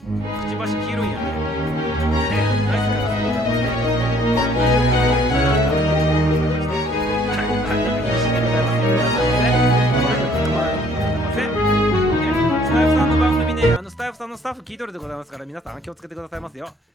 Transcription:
X:1
M:3/4
L:1/16
Q:1/4=158
K:G#m
V:1 name="Violin section"
z2 B4 B4 B2 | A2 A4 A4 [Aa]2 | g4 f4 e4 | d3 c d4 z2 a2 |
g4 f2 g2 f2 e2 | d8 z2 a2 | g4 f4 e4 | d3 c d4 z2 a2 |
g4 f2 g2 f2 e2 | e4 d6 z2 | G4 F2 D2 E2 C2 | D3 C D4 z2 A2 |]
V:2 name="Violin section"
z2 G4 G4 G2 | =G2 G4 G4 G2 | [Bd]2 [GB]2 [Bd]2 [GB]2 [Bd]2 [GB]2 | [Ad]2 [=Gc]2 [Ad]2 [Gc]2 [Ad]2 [Gc]2 |
[Bd]2 [GB]2 [Bd]2 [GB]2 c2 [=Ae]2 | A2 [=Gd]2 ^G2 A2 B2 c2 | [GB]2 [GB]2 [GB]2 [GB]2 [GB]2 [GB]2 | [Ac]2 [=Gd]2 [Ac]2 [Gd]2 [Ac]2 [Gd]2 |
B2 [Gd]2 B2 [Gd]2 [EB]2 [Gc]2 | [DA]2 [=Gd]2 [DA]2 [Gd]2 [DA]2 [Gd]2 | G4 F2 D2 E2 C2 | D3 C D4 z2 A2 |]
V:3 name="Clarinet"
z12 | z12 | z12 | z12 |
z12 | z12 | z12 | z12 |
z12 | z8 z2 A2 | G4 F2 D2 E2 C2 | D3 C D4 z2 A2 |]
V:4 name="Viola section"
z2 D4 D4 D2 | C2 C4 C4 C2 | [G,D]2 B,2 [G,D]2 B,2 [G,D]2 B,2 | [A,D]2 C2 [A,D]2 C2 [A,D]2 C2 |
[G,D]2 B,2 [G,D]2 B,2 [CE]2 [=A,C]2 | [=G,D]2 [A,=G]2 [G,D]2 [A,G]2 [G,D]2 [A,G]2 | [G,D]2 B,2 [G,D]2 B,2 [G,D]2 B,2 | [=G,D]2 [A,C]2 [G,D]2 [A,C]2 [G,D]2 [A,C]2 |
[B,D]2 [G,B,]2 [B,D]2 [G,B,]2 [B,C]2 [G,B,]2 | [=G,A,]2 [D,G,]2 [G,A,]2 [D,G,]2 [G,A,]2 [D,G,]2 | G4 F2 D2 E2 C2 | D3 C D4 z2 A2 |]
V:5 name="Cello section" clef=bass
G,,4 G,,4 G,,4 | D,,4 D,,4 D,,4 | G,,12 | A,,12 |
B,,8 C,4 | D,8- D,2 z2 | G,,12 | A,,12 |
B,,8 C,4 | D,,4 A,,2 G,,2 =G,,2 D,,2 | G,,4 F,,2 D,,2 E,,2 C,,2 | D,,3 C,, D,,4 z2 A,,2 |]
V:6 name="Double bass section" clef=bass
G,,,4 G,,,4 G,,,4 | D,,4 D,,4 D,,4 | G,,,12 | A,,,12 |
B,,,8 C,,4 | D,,8- D,,2 z2 | G,,,12 | A,,,12 |
B,,,8 C,,4 | D,,8- D,,2 z2 | G,,,4 F,,,2 D,,2 E,,,2 C,,2 | D,,3 z D,,4 z2 A,,,2 |]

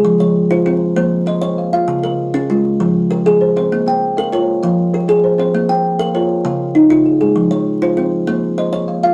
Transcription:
X:1
M:12/8
L:1/8
Q:3/8=131
K:Bbdor
V:1 name="Kalimba"
A d3 F3 z c3 f- | f B3 D3 z G3 c- | c g3 B3 z G3 c- | c g3 B3 z E3 A- |
A d3 F3 z c3 f |]
V:2 name="Kalimba"
F,2 z F2 z B,2 z d2 z | D,2 z D2 z F,2 z A2 z | B,2 z B2 z F,2 z A2 z | B,2 z B2 z D,2 z F2 z |
F,2 z F2 z B,2 z d2 z |]
V:3 name="Kalimba"
A2 z c A2 c2 e2 f2- | f z2 A F2 A2 B2 c c- | c2 z f d2 f2 B2 c c- | c2 z f d2 f2 G2 A A- |
A2 z c3 z2 e2 f f |]
V:4 name="Kalimba"
A, F,2 z C2 F, z2 B,2 F- | F D,2 z A,2 D, z2 F,2 C- | C B,2 z F2 B, z2 F,2 C- | C B,2 z F2 B, z2 D,2 A,- |
A, F,2 z C2 F, z2 B,2 F |]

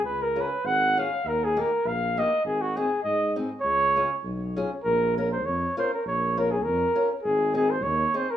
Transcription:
X:1
M:2/4
L:1/16
Q:"Swing" 1/4=100
K:Db
V:1 name="Flugelhorn"
_c B c2 g2 f2 | B A B2 f2 e2 | A G A2 e2 z2 | d4 z4 |
[K:Bbm] B2 B c d2 c B | d2 B A B3 z | A2 A c d2 c B |]
V:2 name="Steel-string acoustic guitar"
z2 [DFA]2 z2 [DFA]2 | z2 [B,E=G]2 z2 [B,EG]2 | z2 [CEA]2 z2 [CEA]2 | z2 [DFA]2 z2 [DFA]2 |
[K:Bbm] z2 [DFB]2 z2 [DFB]2 | z2 [DFB]2 z2 [DFB]2 | z2 [CEA]2 z2 [CEA]2 |]
V:3 name="Tuba" clef=bass
D,,4 A,,,4 | E,,4 B,,,4 | A,,,4 A,,4 | D,,4 _C,,4 |
[K:Bbm] B,,,4 F,,2 z2 | B,,,4 F,,2 z2 | A,,,4 E,,2 z2 |]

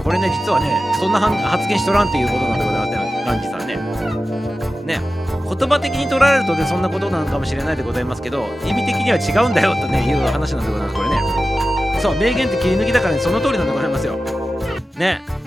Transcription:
X:1
M:12/8
L:1/16
Q:3/8=49
K:Gdor
V:1 name="Lead electric guitar"
b6 g2 b2 g2 g8 z4 | z4 f2 g12 g2 f2 g2- | g2 z3 c' b g b g _e2 c12 |]
V:2 name="Tonewheel organ"
[A,DF=B]24 | [_EGAc]24 | [EGBc]24 |]
V:3 name="Upright bass" clef=bass
G,,6 A,,6 =B,,6 A,,6 | F,,6 G,,6 _E,,6 G,,6 | C,,6 G,,,6 B,,,6 D,,6 |]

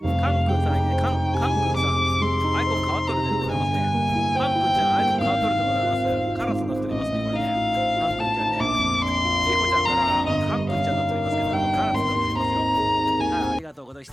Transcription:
X:1
M:4/4
L:1/16
Q:1/4=71
K:Fdor
V:1 name="Violin"
f2 g4 a2 d'2 c'4 b2 | a4 g4 f6 z2 | e2 f4 =a2 d'2 c'4 b2 | e2 f4 g2 c'2 b4 a2 |]
V:2 name="Grand piano"
[F,,,F,,] C, A, E c E C, A, F,, C, A, E c E C, A, | G,,, G,, B, =E c E G,, B, A,,, A,, C F c F A,, C | =A,,, =A,, E F c F A,, E B,,, F,, D F B F F,, D | G,,, G,, _D E B E G,, D A,,, E,, C E A E E,, C |]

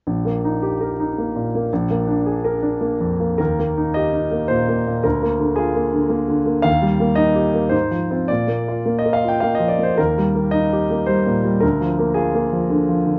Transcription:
X:1
M:3/4
L:1/16
Q:1/4=110
K:Eb
V:1 name="Grand piano"
z12 | z12 | B4 e4 c4 | B4 A6 z2 |
f4 e4 c4 | d4- d e f g f e d c | B4 e4 c4 | B4 A6 z2 |]
V:2 name="Grand piano"
(3B,,,2 B,2 E2 (3G2 B2 E2 (3B,2 B,,2 B,2 | (3B,,,2 B,2 D2 (3A2 B2 D2 (3B,2 F,,2 B,2 | (3E,,2 B,2 E2 (3G2 E2 B,2 (3B,,2 B,2 B,,2 | (3D,,2 B,2 D,2 (3F2 B,2 D,2 (3B,2 D,2 B,2 |
(3E,,2 G,2 B,2 (3E2 G2 B,2 (3A,,2 F,2 [CF]2 | (3B,,2 B,2 F2 (3B,2 B2 F2 (3B,2 F,2 B,2 | (3E,,2 G,2 B,2 (3E2 G2 B,2 (3G,2 B,,2 G,2 | (3D,,2 F,2 B,2 (3F2 B,2 F,2 (3D,2 F,2 D,2 |]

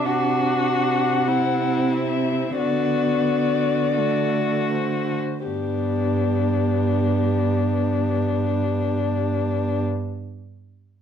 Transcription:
X:1
M:4/4
L:1/8
Q:1/4=43
K:G
V:1 name="Violin"
f3 e d3 c | G8 |]
V:2 name="Violin"
F2 E2 F2 F2 | D8 |]
V:3 name="Viola"
D2 C2 B,2 A,2 | B,8 |]
V:4 name="Cello" clef=bass
C,4 D,4 | G,,8 |]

